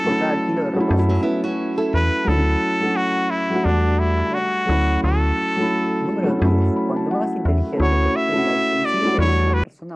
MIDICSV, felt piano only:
0, 0, Header, 1, 2, 480
1, 0, Start_track
1, 0, Key_signature, 2, "major"
1, 0, Tempo, 689655
1, 1579, Time_signature, 4, 2, 24, 8
1, 6707, End_track
2, 0, Start_track
2, 0, Title_t, "Felt piano"
2, 0, Program_c, 0, 0
2, 0, Control_c, 0, 64, 127
2, 0, Note_on_c, 0, 54, 70
2, 0, Note_on_c, 0, 57, 60
2, 0, Note_on_c, 0, 61, 62
2, 0, Note_on_c, 0, 64, 78
2, 30, Note_off_c, 0, 54, 0
2, 30, Note_on_c, 0, 54, 65
2, 43, Note_off_c, 0, 57, 0
2, 43, Note_on_c, 0, 57, 65
2, 57, Note_off_c, 0, 61, 0
2, 57, Note_on_c, 0, 61, 61
2, 69, Note_off_c, 0, 64, 0
2, 69, Note_on_c, 0, 64, 73
2, 368, Note_off_c, 0, 54, 0
2, 375, Note_off_c, 0, 57, 0
2, 382, Note_off_c, 0, 61, 0
2, 388, Note_off_c, 0, 64, 0
2, 519, Note_on_c, 0, 54, 76
2, 530, Note_on_c, 0, 57, 72
2, 546, Note_on_c, 0, 61, 75
2, 559, Note_on_c, 0, 64, 96
2, 597, Note_off_c, 0, 54, 0
2, 607, Note_on_c, 0, 54, 80
2, 608, Note_off_c, 0, 57, 0
2, 618, Note_on_c, 0, 57, 88
2, 620, Note_off_c, 0, 61, 0
2, 628, Control_c, 0, 64, 0
2, 631, Note_on_c, 0, 61, 76
2, 638, Note_off_c, 0, 64, 0
2, 644, Note_on_c, 0, 63, 70
2, 685, Note_off_c, 0, 63, 0
2, 689, Note_on_c, 0, 64, 110
2, 746, Control_c, 0, 64, 127
2, 1390, Note_off_c, 0, 54, 0
2, 1396, Note_off_c, 0, 57, 0
2, 1402, Note_off_c, 0, 61, 0
2, 1431, Note_off_c, 0, 64, 0
2, 1561, Note_on_c, 0, 54, 75
2, 1575, Note_on_c, 0, 57, 70
2, 1589, Control_c, 0, 64, 0
2, 1589, Note_on_c, 0, 61, 72
2, 1602, Note_on_c, 0, 64, 85
2, 1697, Control_c, 0, 64, 127
2, 1840, Note_off_c, 0, 54, 0
2, 1847, Note_off_c, 0, 57, 0
2, 1854, Note_off_c, 0, 61, 0
2, 1860, Note_off_c, 0, 64, 0
2, 1948, Note_on_c, 0, 54, 63
2, 1963, Note_on_c, 0, 57, 62
2, 1974, Note_on_c, 0, 61, 64
2, 1986, Note_on_c, 0, 66, 73
2, 2287, Note_off_c, 0, 54, 0
2, 2295, Note_off_c, 0, 57, 0
2, 2300, Note_off_c, 0, 61, 0
2, 2306, Note_off_c, 0, 66, 0
2, 2435, Note_on_c, 0, 54, 67
2, 2448, Note_on_c, 0, 57, 55
2, 2463, Note_on_c, 0, 61, 71
2, 2475, Note_on_c, 0, 66, 88
2, 2527, Note_on_c, 0, 55, 70
2, 2529, Note_off_c, 0, 57, 0
2, 2536, Note_off_c, 0, 54, 0
2, 2539, Note_on_c, 0, 57, 68
2, 2548, Control_c, 0, 64, 0
2, 2550, Note_off_c, 0, 61, 0
2, 2554, Note_off_c, 0, 66, 0
2, 2554, Note_on_c, 0, 62, 65
2, 2565, Note_on_c, 0, 66, 85
2, 2681, Control_c, 0, 64, 127
2, 3127, Note_off_c, 0, 55, 0
2, 3133, Note_off_c, 0, 57, 0
2, 3140, Note_off_c, 0, 62, 0
2, 3146, Note_off_c, 0, 66, 0
2, 3240, Note_on_c, 0, 54, 72
2, 3250, Note_on_c, 0, 57, 70
2, 3265, Note_on_c, 0, 61, 64
2, 3268, Control_c, 0, 64, 0
2, 3277, Note_on_c, 0, 64, 79
2, 3395, Control_c, 0, 64, 127
2, 3730, Note_off_c, 0, 54, 0
2, 3735, Note_off_c, 0, 57, 0
2, 3742, Note_off_c, 0, 61, 0
2, 3748, Note_off_c, 0, 64, 0
2, 3874, Note_on_c, 0, 54, 65
2, 3886, Note_on_c, 0, 57, 57
2, 3900, Note_on_c, 0, 61, 63
2, 3912, Note_on_c, 0, 64, 77
2, 4210, Note_off_c, 0, 54, 0
2, 4216, Note_off_c, 0, 57, 0
2, 4223, Note_off_c, 0, 61, 0
2, 4229, Note_off_c, 0, 64, 0
2, 4338, Note_on_c, 0, 54, 79
2, 4351, Note_on_c, 0, 57, 87
2, 4364, Note_on_c, 0, 61, 81
2, 4377, Note_on_c, 0, 64, 75
2, 4439, Note_off_c, 0, 54, 0
2, 4450, Note_on_c, 0, 54, 88
2, 4451, Note_off_c, 0, 57, 0
2, 4460, Note_off_c, 0, 61, 0
2, 4462, Note_on_c, 0, 57, 79
2, 4467, Note_off_c, 0, 64, 0
2, 4468, Control_c, 0, 64, 0
2, 4476, Note_on_c, 0, 61, 81
2, 4488, Note_on_c, 0, 64, 105
2, 4579, Control_c, 0, 64, 127
2, 4708, Note_on_c, 0, 83, 69
2, 4836, Note_off_c, 0, 83, 0
2, 4847, Note_on_c, 0, 81, 63
2, 4935, Note_off_c, 0, 81, 0
2, 4947, Note_on_c, 0, 78, 73
2, 5167, Note_off_c, 0, 78, 0
2, 5185, Note_on_c, 0, 76, 64
2, 5231, Note_off_c, 0, 54, 0
2, 5237, Note_off_c, 0, 57, 0
2, 5245, Note_off_c, 0, 61, 0
2, 5250, Note_off_c, 0, 64, 0
2, 5402, Note_on_c, 0, 57, 78
2, 5405, Note_off_c, 0, 76, 0
2, 5414, Note_on_c, 0, 61, 68
2, 5429, Control_c, 0, 64, 0
2, 5429, Note_on_c, 0, 64, 70
2, 5441, Note_on_c, 0, 66, 86
2, 5563, Control_c, 0, 64, 127
2, 5681, Note_off_c, 0, 57, 0
2, 5687, Note_off_c, 0, 61, 0
2, 5694, Note_off_c, 0, 64, 0
2, 5700, Note_off_c, 0, 66, 0
2, 5791, Note_on_c, 0, 57, 67
2, 5803, Note_on_c, 0, 61, 59
2, 5815, Note_on_c, 0, 64, 64
2, 5831, Note_on_c, 0, 66, 78
2, 6129, Note_off_c, 0, 57, 0
2, 6135, Note_off_c, 0, 61, 0
2, 6141, Note_off_c, 0, 64, 0
2, 6149, Note_off_c, 0, 66, 0
2, 6272, Note_on_c, 0, 57, 68
2, 6288, Note_on_c, 0, 61, 69
2, 6299, Note_on_c, 0, 64, 64
2, 6311, Note_on_c, 0, 66, 74
2, 6371, Note_on_c, 0, 55, 72
2, 6375, Note_off_c, 0, 57, 0
2, 6382, Note_off_c, 0, 61, 0
2, 6385, Note_on_c, 0, 57, 73
2, 6388, Note_off_c, 0, 64, 0
2, 6388, Control_c, 0, 64, 0
2, 6394, Note_off_c, 0, 66, 0
2, 6397, Note_on_c, 0, 62, 63
2, 6411, Note_on_c, 0, 64, 65
2, 6449, Note_off_c, 0, 64, 0
2, 6456, Note_on_c, 0, 66, 82
2, 6491, Control_c, 0, 64, 127
2, 6707, Note_off_c, 0, 55, 0
2, 6707, Note_off_c, 0, 57, 0
2, 6707, Note_off_c, 0, 62, 0
2, 6707, Note_off_c, 0, 66, 0
2, 6707, End_track
0, 0, End_of_file